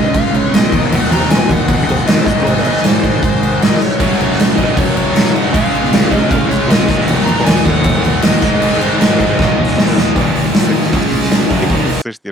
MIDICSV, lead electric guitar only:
0, 0, Header, 1, 2, 480
1, 0, Start_track
1, 0, Tempo, 385356
1, 1142, Time_signature, 4, 2, 24, 8
1, 14968, End_track
2, 0, Start_track
2, 0, Title_t, "Lead electric guitar"
2, 0, Program_c, 0, 29
2, 0, Note_on_c, 0, 75, 96
2, 177, Note_on_c, 0, 77, 108
2, 186, Note_off_c, 0, 75, 0
2, 428, Note_off_c, 0, 77, 0
2, 443, Note_on_c, 0, 73, 91
2, 675, Note_off_c, 0, 73, 0
2, 675, Note_on_c, 0, 75, 97
2, 1028, Note_off_c, 0, 75, 0
2, 1187, Note_on_c, 0, 78, 110
2, 1389, Note_off_c, 0, 78, 0
2, 1408, Note_on_c, 0, 82, 110
2, 1620, Note_off_c, 0, 82, 0
2, 1625, Note_on_c, 0, 80, 103
2, 1870, Note_off_c, 0, 80, 0
2, 1896, Note_on_c, 0, 78, 106
2, 2315, Note_off_c, 0, 78, 0
2, 2330, Note_on_c, 0, 78, 102
2, 2575, Note_off_c, 0, 78, 0
2, 2575, Note_on_c, 0, 75, 97
2, 2735, Note_off_c, 0, 75, 0
2, 2743, Note_on_c, 0, 72, 75
2, 2805, Note_off_c, 0, 72, 0
2, 2810, Note_on_c, 0, 75, 97
2, 3308, Note_off_c, 0, 75, 0
2, 3323, Note_on_c, 0, 75, 91
2, 3534, Note_off_c, 0, 75, 0
2, 3581, Note_on_c, 0, 72, 95
2, 4531, Note_off_c, 0, 72, 0
2, 4536, Note_on_c, 0, 75, 90
2, 4741, Note_off_c, 0, 75, 0
2, 4761, Note_on_c, 0, 73, 93
2, 5419, Note_off_c, 0, 73, 0
2, 5699, Note_on_c, 0, 75, 82
2, 5921, Note_off_c, 0, 75, 0
2, 5950, Note_on_c, 0, 73, 98
2, 6168, Note_off_c, 0, 73, 0
2, 6183, Note_on_c, 0, 73, 102
2, 6662, Note_on_c, 0, 78, 95
2, 6675, Note_off_c, 0, 73, 0
2, 6899, Note_off_c, 0, 78, 0
2, 6903, Note_on_c, 0, 77, 104
2, 7616, Note_off_c, 0, 77, 0
2, 7621, Note_on_c, 0, 75, 92
2, 7845, Note_off_c, 0, 75, 0
2, 7845, Note_on_c, 0, 77, 105
2, 8086, Note_off_c, 0, 77, 0
2, 8091, Note_on_c, 0, 73, 87
2, 8332, Note_off_c, 0, 73, 0
2, 8332, Note_on_c, 0, 75, 85
2, 8696, Note_off_c, 0, 75, 0
2, 8812, Note_on_c, 0, 78, 108
2, 9019, Note_off_c, 0, 78, 0
2, 9024, Note_on_c, 0, 82, 92
2, 9274, Note_off_c, 0, 82, 0
2, 9274, Note_on_c, 0, 80, 95
2, 9520, Note_off_c, 0, 80, 0
2, 9520, Note_on_c, 0, 78, 96
2, 9984, Note_off_c, 0, 78, 0
2, 9999, Note_on_c, 0, 78, 90
2, 10250, Note_off_c, 0, 78, 0
2, 10250, Note_on_c, 0, 75, 93
2, 10480, Note_off_c, 0, 75, 0
2, 10495, Note_on_c, 0, 75, 91
2, 10944, Note_off_c, 0, 75, 0
2, 10976, Note_on_c, 0, 72, 89
2, 11218, Note_on_c, 0, 75, 80
2, 11226, Note_off_c, 0, 72, 0
2, 12371, Note_off_c, 0, 75, 0
2, 14968, End_track
0, 0, End_of_file